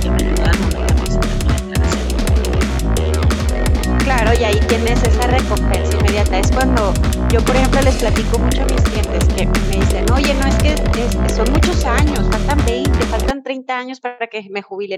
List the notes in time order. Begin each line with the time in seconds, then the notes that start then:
Already playing: G3 F#4 E5
0.02 B1, closed hi-hat
0.19 G1, closed hi-hat
0.37 closed hi-hat
0.45 kick
0.54 snare, closed hi-hat
0.63 kick, snare
0.71 B1, closed hi-hat
0.89 kick, closed hi-hat
0.97 snare
1.06 E1, closed hi-hat
1.23 snare, closed hi-hat
1.41 B1, kick, closed hi-hat
1.49 kick, snare
1.58 closed hi-hat
1.75 E2, kick, closed hi-hat
1.84 snare
1.93 B1, snare, closed hi-hat
2.10 closed hi-hat
2.19 snare
2.27 B1 B3 D#5, kick, closed hi-hat
2.36 snare
2.45 closed hi-hat
2.53 kick
2.62 C2, snare, closed hi-hat
2.79 A1, closed hi-hat
2.97 D#2, closed hi-hat
3.14 closed hi-hat
3.23 kick
3.31 snare, closed hi-hat
3.40 kick, snare
3.49 F#1, closed hi-hat
3.66 kick, closed hi-hat
3.75 snare
3.83 B1, closed hi-hat
4.01 snare, closed hi-hat
4.18 A1, closed hi-hat
4.27 kick, snare
4.35 D#2, closed hi-hat
4.53 kick, closed hi-hat
4.61 snare
4.70 snare, closed hi-hat
4.87 F#1, closed hi-hat
4.96 snare
5.05 B1, kick, closed hi-hat
5.13 snare
5.22 closed hi-hat
5.31 kick
5.39 C2, snare, closed hi-hat
5.57 A1, closed hi-hat
5.74 D#2, closed hi-hat
5.91 closed hi-hat
6.00 kick
6.09 snare, closed hi-hat
6.17 kick, snare
6.26 F#1, closed hi-hat
6.43 kick, closed hi-hat
6.52 snare
6.61 B1, closed hi-hat
6.78 snare, closed hi-hat
6.95 A1, kick, closed hi-hat
7.04 kick, snare
7.13 B1, closed hi-hat
7.30 kick, closed hi-hat
7.39 snare
7.47 F#1, snare, closed hi-hat
7.56 snare
7.65 closed hi-hat
7.73 snare
7.82 E1 G3 F#4 E5, kick, closed hi-hat, crash
7.91 snare
8.00 closed hi-hat
8.08 kick
8.17 F#1, snare, closed hi-hat
8.34 B1, closed hi-hat
8.52 G1, closed hi-hat
8.69 closed hi-hat
8.78 kick
8.86 snare, closed hi-hat
8.95 kick, snare
9.04 B1, closed hi-hat
9.21 kick, closed hi-hat
9.30 snare
9.38 E1, closed hi-hat
9.56 snare, closed hi-hat
9.73 B1, closed hi-hat
9.82 kick, snare
9.90 G1, closed hi-hat
10.08 kick, closed hi-hat
10.16 snare
10.25 snare, closed hi-hat
10.42 B1, closed hi-hat
10.51 snare
10.60 E1, kick, closed hi-hat
10.68 snare
10.77 closed hi-hat
10.86 kick
10.94 F#1, snare, closed hi-hat
11.12 B1, closed hi-hat
11.29 G1, closed hi-hat
11.46 closed hi-hat
11.55 kick
11.64 snare, closed hi-hat
11.72 kick, snare
11.81 B1, closed hi-hat
11.98 kick, closed hi-hat
12.07 snare
12.16 E1, closed hi-hat
12.33 snare, closed hi-hat
12.50 B1, kick, closed hi-hat
12.59 kick, snare
12.68 closed hi-hat
12.85 E2, kick, closed hi-hat
12.94 snare
13.02 B1, snare, closed hi-hat
13.20 closed hi-hat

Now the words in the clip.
que me ayuda al momento de presentar mi declaración. Claro, y ahí tienes esa recompensa inmediata. Es cuando yo, por ejemplo, les platico mucho a mis clientes que, me dicen, oye, no, es que es, son muchos años, faltan 20, faltan 30 años para que me jubile.